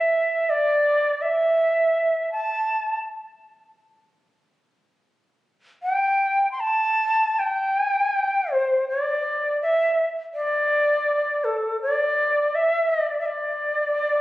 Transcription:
Already playing: E5
0.50 D5
1.22 E5
2.32 A5
5.83 G5
6.51 C6
6.61 A5
7.39 G5
8.52 C5
8.88 D5
9.62 E5
10.34 D5
11.44 A4
11.82 D5
12.55 E5
12.89 D5
13.20 E5
13.26 D5

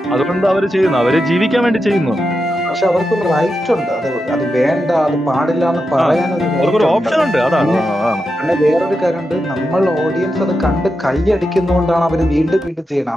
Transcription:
Already playing: C4 F4 A4 D5
0.04 D3 F4
0.18 G4
0.30 G4
0.45 A3
0.70 D4
0.83 D3 E4 G4
1.10 C3 E4
1.24 A4
1.50 G3
1.63 E4
1.90 C4 E4 G5
2.12 G5
2.17 F3 F5
2.30 B4
2.57 F4 B4
2.85 A4
2.96 F3 A5
3.23 F3 A5
3.48 D5 G5
3.62 F4
3.75 A4 F5
4.02 C4 E5
4.28 D3 D5
4.42 G4
4.69 D4
4.95 F4
5.08 D3
5.34 C3
5.49 A4
5.60 A4
5.74 C4
5.87 E4
6.14 G3 G5
6.38 F3 F5
6.53 B4
6.80 F4 B4
7.07 A4
7.20 F3 A5
7.47 F3
7.60 D5
7.73 D5 G5
7.87 F4
8.00 A4
8.26 C4 A5
8.52 D3
8.66 E5
8.79 F5
8.92 D4 E5
9.05 F5
9.18 E5
9.31 D3 D5
9.44 C5
9.56 C3 B4
9.71 A4
9.83 G4
9.97 C4 A4
10.10 G4
10.23 F4
10.35 G3 E4
10.49 D4
10.62 F3, djembe tone, djembe bass
10.77 B4
11.03 F4 B4
11.16 djembe bass
11.30 A4, djembe tone
11.41 F3
11.56 djembe slap
11.68 F3, djembe slap, djembe bass
11.82 D5, djembe slap
11.95 D5
12.09 F4, djembe tone
12.21 A4, djembe bass
12.48 C4
12.62 djembe slap

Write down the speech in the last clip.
അതുകൊണ്ട് അവർ ചെയ്യുന്നു. അവരെ ജീവിക്കാൻ വേണ്ടി ചെയ്യുന്നു. പക്ഷെ അവർക്കൊരു റൈറ്റ് ഉണ്ട്. അത് അത് വേണ്ട അത് പാടില്ല എന്ന് പറയാൻ ഒരു ഓപ്ഷൻ ഉണ്ട്. പിന്നെ വേറൊരു കാര്യമുണ്ട്. നമ്മൾ ഓഡിയൻസ് അത് കണ്ട് കൈയടിക്കുന്നതുകൊണ്ടാണ് അവർ വീണ്ടും വീണ്ടും ചെയ്യണം.